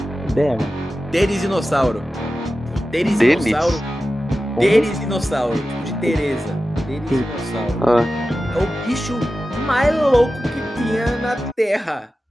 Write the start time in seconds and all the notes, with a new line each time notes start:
Already playing: F#2 C#3
0.00 F#1
0.27 F#1 F#2 C#3, kick, closed hi-hat
0.59 F#1 F#2 C#3 F#3, snare, closed hi-hat
0.89 F#1 F#2 C#3, closed hi-hat
1.20 D#1 D#2 A#2 D#3, kick, closed hi-hat
1.51 D#1 D#2 A#2, closed hi-hat
1.83 D#1 D#2 A#2, kick, snare, closed hi-hat
2.14 D#2 A#2 D#3, closed hi-hat
2.45 D#1 D#2 A#2, closed hi-hat
2.74 D#1 D#2 A#2, kick, closed hi-hat
3.06 G#1 D#2 A#2 D#3, snare, closed hi-hat
3.37 D#1 D#2 A#2, closed hi-hat
3.68 C#2 C#3 G#3 C#4, kick, closed hi-hat
3.99 C#2 C#3 G#3, closed hi-hat
4.30 C#2 C#3 G#3, kick, snare, closed hi-hat
4.60 C#2 C#3 G#3 C#4, closed hi-hat
4.91 C#2 C#3 G#3, closed hi-hat
5.22 C#2 C#3 G#3, kick, closed hi-hat
5.51 C#2 C#3 G#3 C#4
5.55 snare, closed hi-hat
5.82 A#1 C#3 G#3, closed hi-hat
6.14 G#1 G#2 D#3 G#3, kick, closed hi-hat
6.45 G#1 G#2 D#3, closed hi-hat
6.76 G#1 G#2 D#3, kick, snare, closed hi-hat
7.07 G#2 D#3 G#3, closed hi-hat
7.36 A#1 A#2 F3 A#3, closed hi-hat
7.67 A#1 A#2 F3, kick, closed hi-hat
7.97 D#2 A#2 F3 A#3 A#5, snare
8.28 G1 A#2 F3 A3 B3 F5, snare
8.34 C4 D4
8.39 E4 F4
8.45 G4 A4, floor tom
8.51 B4 C5
8.56 G#2 D#3 G#3 C4 G#4 D5 D#5 F5
8.60 G#1, kick, closed hi-hat
8.90 G#1 G#2 D#3 D#5, snare, closed hi-hat
9.21 G#1 G#2 D#3, snare, closed hi-hat
9.51 G#1 G#2 D#3 G#3, closed hi-hat
9.82 D#2 G#2 D#3 D#5, kick, closed hi-hat
10.13 D#1 G#2 D#3 G5, kick, closed hi-hat
10.44 D#1 G#2 D#3 G#3, snare, closed hi-hat
10.75 D#2 G#2 D#3 G#5, closed hi-hat
11.05 C#2 C#3 G#3 C#4 G#4 D#5, kick, closed hi-hat
11.37 C#2 C#3 G#3, snare, closed hi-hat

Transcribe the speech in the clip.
Que ideia, mano. Teresdinossauro. O? Como? Teresdinossauro. Tipo de Teresa. Teresdinossauro. Ah, É o bicho mais louco que tinha na Terra.